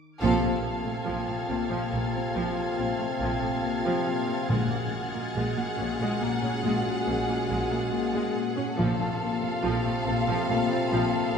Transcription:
0.00 0.25 D#3 soft
0.20 0.41 A#1 medium
0.20 0.64 A#2 soft
0.20 0.42 A#2 medium
0.20 4.45 C3 medium
0.20 0.41 F3 medium
0.20 4.46 C4 medium
0.20 4.46 F4 medium
0.20 4.46 A4 medium
0.20 4.46 F5 medium
0.20 8.31 F6 soft
0.20 6.60 G#6 soft
0.43 0.51 A#2 soft
0.43 0.51 A3 soft
0.65 1.07 A#2 soft
0.85 0.93 A#2 soft
0.85 0.93 A3 soft
1.05 1.16 A#1 soft
1.05 1.14 A#2 soft
1.05 1.49 A#2 soft
1.05 1.26 F3 soft
1.05 8.32 A6 soft
1.28 1.36 A#2 soft
1.28 1.36 A3 soft
1.49 1.57 A#1 soft
1.49 2.36 A#2 medium
1.49 1.58 A#2 soft
1.49 1.57 C4 soft
1.69 1.79 A#2 soft
1.69 1.90 F3 soft
1.92 2.01 A#1 soft
1.92 2.01 A#2 soft
1.92 2.00 A3 soft
1.92 5.83 A#3 soft
2.14 2.22 A#2 soft
2.14 2.23 C4 soft
2.35 2.44 A#1 soft
2.35 2.44 A#2 soft
2.35 2.76 A#2 soft
2.35 2.56 F3 medium
2.78 2.86 A#1 soft
2.78 3.20 A#2 soft
2.78 2.87 A#2 soft
2.78 2.86 C4 soft
2.99 3.07 A#2 soft
2.99 3.07 A3 soft
3.20 3.28 A#1 soft
3.20 3.28 A#2 medium
3.20 3.63 A#2 soft
3.20 3.42 F3 soft
3.42 3.51 A#2 soft
3.42 3.50 A3 soft
3.64 4.05 A#2 medium
3.85 3.93 A#2 soft
3.85 4.05 F3 soft
4.07 4.49 A#2 soft
4.27 4.36 A#2 soft
4.27 4.35 C4 soft
4.49 4.58 A#1 soft
4.49 4.57 A#2 medium
4.49 5.74 A#2 medium
4.49 4.91 A#2 medium
4.49 8.62 A#2 medium
4.49 4.69 G#3 medium
4.49 8.62 G#3 soft
4.49 8.62 C#4 medium
4.49 8.62 F#4 medium
4.49 8.74 G#4 soft
4.49 8.79 F#5 soft
4.70 4.79 A#2 soft
4.70 4.78 A#3 soft
4.93 5.35 A#2 soft
5.13 5.22 A#2 soft
5.13 5.21 A#3 soft
5.35 5.43 A#1 medium
5.35 5.43 A#2 medium
5.35 5.78 A#2 soft
5.35 5.56 G#3 medium
5.56 5.64 A#2 soft
5.56 5.65 A#3 soft
5.77 5.87 A#1 soft
5.77 5.85 A#2 soft
5.77 6.63 A#2 medium
5.77 5.87 C#4 soft
5.99 6.07 A#2 medium
5.99 6.21 G#3 medium
6.21 6.30 A#1 soft
6.21 6.29 A#2 soft
6.21 6.29 A#3 soft
6.21 8.82 A#3 soft
6.42 6.50 A#2 soft
6.42 6.50 C#4 soft
6.63 6.71 A#1 medium
6.63 6.72 A#2 medium
6.63 7.06 A#2 medium
6.63 6.84 G#3 medium
7.07 7.15 A#1 soft
7.07 7.49 A#2 soft
7.07 7.15 A#2 soft
7.07 7.16 C#4 soft
7.28 7.36 A#2 soft
7.28 7.37 A#3 soft
7.49 7.57 A#1 medium
7.49 7.57 A#2 medium
7.49 7.90 A#2 soft
7.49 7.70 G#3 medium
7.71 7.79 A#2 soft
7.71 7.79 A#3 soft
7.91 8.34 A#2 medium
8.13 8.22 A#2 medium
8.13 8.33 G#3 medium
8.35 8.77 A#2 soft
8.57 8.65 A#2 soft
8.57 8.65 C#4 soft
8.77 8.86 A#1 medium
8.77 9.20 A#2 medium
8.77 10.03 A#2 medium
8.77 8.87 A#2 medium
8.77 11.38 C3 medium
8.77 8.98 F3 medium
8.77 11.38 C4 medium
8.77 11.38 F4 medium
8.77 11.38 A4 medium
8.77 11.38 F5 medium
8.77 11.38 C6 soft
8.77 11.38 A6 soft
8.99 9.08 A#2 soft
8.99 9.07 A3 soft
9.21 9.64 A#2 soft
9.40 9.51 A#2 soft
9.40 9.48 A3 soft
9.62 9.72 A#1 medium
9.62 9.72 A#2 medium
9.62 10.07 A#2 soft
9.62 9.83 F3 medium
9.62 11.38 B5 soft
9.84 9.94 A#2 soft
9.84 9.92 A3 soft
10.05 10.15 A#1 soft
10.05 10.14 A#2 soft
10.05 10.93 A#2 medium
10.05 10.13 C4 soft
10.27 10.36 A#2 medium
10.27 10.48 F3 medium
10.49 10.58 A#1 soft
10.49 10.57 A#2 soft
10.49 10.57 A3 soft
10.49 11.38 A#3 soft
10.71 10.80 A#2 soft
10.71 10.79 C4 soft
10.91 11.01 A#1 medium
10.91 11.01 A#2 medium
10.91 11.36 A#2 medium
10.91 11.12 F3 medium
11.34 11.38 C4 soft

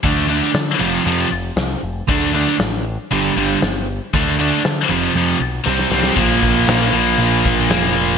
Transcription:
0.03 0.40 D2 medium
0.03 0.24 D3 medium
0.03 0.25 A3 medium
0.03 0.25 D4 medium
0.03 kick medium
0.03 open hi-hat soft
0.28 0.49 D3 medium
0.28 0.50 A3 medium
0.28 0.50 D4 medium
0.43 snare soft
0.54 0.73 D3 medium
0.54 snare loud
0.54 open hi-hat soft
0.79 0.98 F1 medium
0.79 1.02 F2 medium
0.79 1.02 C3 medium
0.79 1.02 F3 loud
1.06 1.24 F2 medium
1.06 1.27 F2 medium
1.06 1.27 C3 medium
1.06 1.27 F3 medium
1.06 open hi-hat soft
1.32 1.50 F1 medium
1.56 1.75 C2 medium
1.56 snare loud
1.56 open hi-hat soft
1.83 2.01 F1 medium
2.08 2.45 D2 medium
2.08 2.29 D3 medium
2.08 2.29 A3 medium
2.08 2.30 D4 loud
2.08 kick medium
2.08 open hi-hat soft
2.32 2.54 D3 medium
2.32 2.54 A3 medium
2.32 2.55 D4 medium
2.47 snare soft
2.60 2.96 A1 medium
2.60 snare loud
2.60 open hi-hat soft
3.10 3.30 G1 medium
3.10 3.32 G2 medium
3.10 3.32 D3 medium
3.10 3.32 G3 medium
3.10 open hi-hat soft
3.36 3.55 G1 medium
3.36 3.57 G2 medium
3.36 3.57 D3 loud
3.36 3.58 G3 medium
3.62 3.99 G1 medium
3.62 snare medium
3.62 open hi-hat soft
4.13 4.50 D2 medium
4.13 4.34 D3 medium
4.13 4.35 A3 medium
4.13 4.35 D4 medium
4.13 kick loud
4.13 open hi-hat soft
4.39 4.60 D3 medium
4.39 4.60 A3 medium
4.39 4.61 D4 medium
4.65 4.83 D3 medium
4.65 snare loud
4.65 open hi-hat soft
4.90 5.08 F1 medium
4.90 5.11 F2 medium
4.90 5.12 C3 loud
4.90 5.12 F3 loud
5.15 5.34 F2 medium
5.15 5.37 F2 medium
5.15 5.37 C3 medium
5.15 5.37 F3 medium
5.15 open hi-hat soft
5.41 5.59 B1 medium
5.64 5.85 C2 medium
5.64 5.86 C3 medium
5.64 5.86 G3 medium
5.64 5.87 C4 loud
5.64 snare soft
5.79 snare medium
5.90 6.10 C2 medium
5.90 6.12 C3 medium
5.90 6.12 G3 medium
5.90 6.12 C4 medium
5.90 snare medium
6.03 snare medium
6.15 6.40 A#1 medium
6.15 6.95 A#2 medium
6.15 6.93 F3 medium
6.15 kick loud
6.15 crash loud
6.15 crash medium
6.19 6.91 A#3 loud
6.43 6.66 A#1 medium
6.43 kick medium
6.68 6.91 A#1 medium
6.68 snare loud
6.68 crash medium
6.92 7.16 A#1 medium
6.92 7.67 A#2 medium
6.92 7.69 F3 medium
6.92 7.68 A#3 medium
7.18 7.41 A#1 medium
7.18 crash medium
7.45 7.68 A#1 medium
7.45 kick medium
7.69 8.15 F1 medium
7.69 8.18 A#2 medium
7.69 8.18 F3 medium
7.69 8.18 A#3 medium
7.69 snare loud
7.69 crash medium

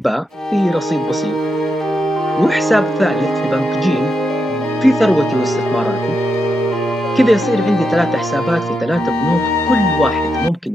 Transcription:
0.33 4.58 D#3 soft
0.33 1.76 D#4 soft
0.33 0.73 G4 soft
0.33 1.09 A#4 soft
0.72 1.11 G#4 soft
1.07 1.46 G4 soft
1.07 1.82 A#4 soft
1.44 1.80 G#4 soft
1.81 2.53 G4 soft
1.81 2.17 G4 soft
1.81 2.53 A#4 soft
2.16 2.52 F4 soft
2.52 2.88 D#4 soft
2.52 6.04 G#4 soft
2.52 3.26 C5 soft
2.89 3.25 D4 soft
3.24 3.59 C4 soft
3.24 3.97 D#5 soft
3.59 4.65 C4 soft
3.96 4.31 C5 soft
4.30 4.63 D5 soft
4.63 8.69 A#2 soft
4.63 5.32 D#4 soft
4.63 5.34 D#5 soft
5.31 6.01 G4 soft
5.31 5.67 F5 soft
5.66 6.73 D#5 soft
6.01 6.73 G4 soft
6.01 6.36 A#4 soft
6.37 6.73 A#4 soft
6.71 7.43 F4 soft
6.71 7.44 G#4 soft
6.71 7.07 D5 soft
7.05 8.17 C5 soft
7.42 7.80 D4 soft
7.42 8.19 G4 soft
7.78 8.18 D#4 soft
8.15 8.74 F4 soft
8.15 8.73 A#4 soft
8.93 10.48 D#2 soft
8.93 9.33 A#3 soft
8.93 9.33 G4 soft
8.93 10.32 A#5 medium
9.31 9.69 D#4 soft
9.31 9.68 A#4 soft
9.67 10.04 A#3 soft
9.67 10.03 G4 soft
10.02 10.37 D#4 soft
10.02 10.36 A#4 soft
10.36 10.48 A#3 soft
10.36 10.48 G4 soft
10.36 10.48 G5 soft

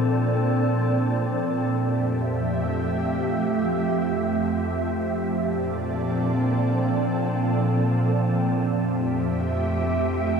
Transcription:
0.00 1.69 A#2 medium
0.00 1.69 F3 medium
0.00 1.69 A#3 medium
0.00 1.69 C4 medium
0.00 1.69 D4 medium
0.00 1.69 A4 medium
0.00 1.69 C5 medium
0.00 1.69 D5 medium
0.00 1.69 A5 medium
1.73 5.15 F2 medium
1.73 10.39 F3 medium
1.73 5.15 A3 medium
1.73 5.15 F4 medium
1.73 5.15 G4 medium
1.73 5.15 E5 medium
1.73 5.15 G5 medium
5.18 8.60 A#2 medium
5.18 8.60 A#3 medium
5.18 8.60 C4 medium
5.18 8.60 D4 medium
5.18 8.60 A4 medium
5.18 8.60 C5 medium
5.18 8.60 D5 medium
5.18 8.60 A5 medium
8.63 10.39 F2 medium
8.63 10.39 A3 medium
8.63 10.39 F4 medium
8.63 10.39 G4 medium
8.63 10.39 E5 medium
8.63 10.39 G5 medium

